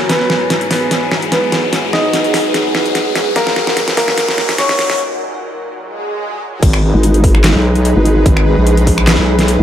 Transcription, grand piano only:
0.09 B3 B4
0.71 B3 B4
1.32 B3 B4
1.93 D#4 D#5
3.36 A#3 A#4
3.97 A#3 A#4
4.58 C#4 C#5

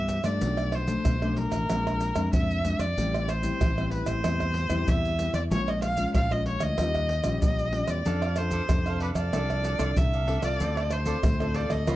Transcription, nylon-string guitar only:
Already playing: G2 E3 B3 D4
0.23 F3 A3 D4
0.41 B2
0.88 F3 A3 D4
1.06 B2
1.21 F3 A3 D4
1.70 A#2 G#3 C4 D4
2.15 G#3 C4 D4
2.33 F3
2.64 G#3 C4 D4
2.97 A2 G3 C4 E4
3.43 G3 C4 E4
3.61 E3
3.78 G3 C4 E4
4.25 A2 G3 C4 E4
4.70 G3 C4 E4
4.89 E3
5.19 G3 C4 E4
5.52 A#2 G#3 C#4 F4
5.97 G#3 C#4 F4
6.16 F3
6.32 G#3 C#4 F4
6.79 D#3 G3 C#4 F4
7.24 G3 C#4 F4
7.42 A#2
7.72 G3 C#4 F4
8.05 F3 C4 D4 A4
8.38 C4 D4 A4
8.68 C3 C4 D4 A4
9.32 F3 C4 D4 A4
9.79 C4 D4 A4
9.96 C3
10.27 C4 D4 A4
10.42 C4 F4 A4
10.60 D3
11.06 C4 F4 A4
11.23 A2
11.40 C4 F4 A4
11.86 C#3 B3 F4 A#4

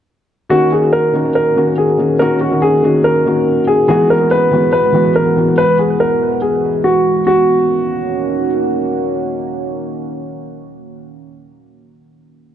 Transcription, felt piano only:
0.49 D#3 A#3 C#4 F#4
1.13 D#3 A#3 C#4 F#4
1.55 D#3 A#3 C#4 F#4
1.98 D#3 A#3 C#4 F#4
2.19 D#3 A#3 C#4 F#4
2.50 D#3 A#3 C#4 F#4
2.82 D#3 A#3 C#4 F#4
3.25 D#3 A#3 C#4 F#4
3.88 E3 G#3 B3 F#4
4.51 E3 G#3 B3 F#4
4.92 E3 G#3 B3 F#4
5.36 E3 G#3 B3 F#4

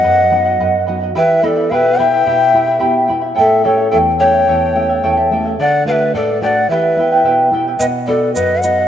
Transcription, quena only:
Already playing: F#5
1.17 E5
1.44 D5 D#5
1.70 F5
1.75 E5
1.98 G5
3.39 E5
3.65 C#5
3.91 E5
4.20 G5
5.60 F#5
5.87 F5
5.91 E5
6.15 D5
6.42 G5
6.47 F#5
6.70 E5
7.79 D#5
8.07 D5
8.33 D#5
8.60 F#5

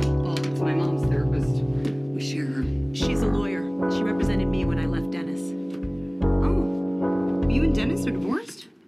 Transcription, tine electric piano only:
Already playing: C#3 C#4 D#4 F#4 B4
0.59 C#3 C#4 D#4 F#4 G#4
3.00 F#3 C#4 E4 G#4 B4
3.79 F#3 C#4 E4 G#4 B4
6.21 F#3 C#4 E4 G#4 A#4
7.01 F#3 C#4 E4 G#4 B4

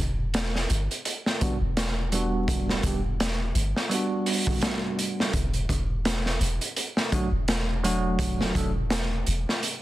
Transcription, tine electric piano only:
1.41 G3 B3 D4 F#4
2.12 G3 B3 D4 F#4
2.85 G3 B3 D4 G4
3.90 G3 B3 D4
3.94 F#4
7.12 F#3 A3 D4 F#4
7.83 F#3 A3 D4 F#4
8.55 F#3 A3 D4 A4

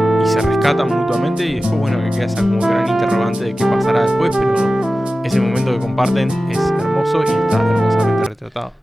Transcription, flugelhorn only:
Already playing: A4
0.42 G4
0.90 F4
2.62 E4
2.88 F4
3.60 G4
3.84 A4
4.33 G4
4.83 E4
6.55 G4
6.80 A4
7.56 A#4
7.80 A4
8.04 G4

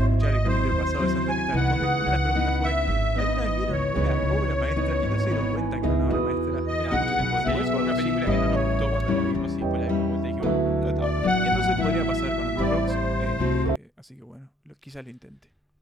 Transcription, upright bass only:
Already playing: G#1
0.72 D#2
1.53 C2
1.79 C#2
2.06 C#2
2.87 G#1
3.68 C#2
3.96 C#2
4.23 C#2
5.03 G#1
5.84 C#2
6.10 E2
6.92 B1
7.19 B1
7.46 B1
8.27 A1
9.08 E2
9.34 E2
9.61 E2
10.43 D2
11.24 A1
11.51 A1
11.77 A1
12.58 A1
13.38 C2
13.65 D2

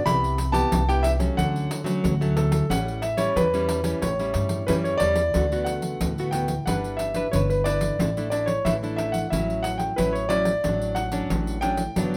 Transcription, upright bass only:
0.06 C2
0.72 C2
1.38 D2
2.04 D2
2.70 A1
3.36 E2
4.02 A1
4.35 G2
4.69 F#2
5.01 E2
5.35 D2
6.01 D2
6.67 G1
7.33 G1
7.99 A1
8.65 A1
9.32 A1
9.98 A1
10.64 A1
11.30 A1
11.96 G1

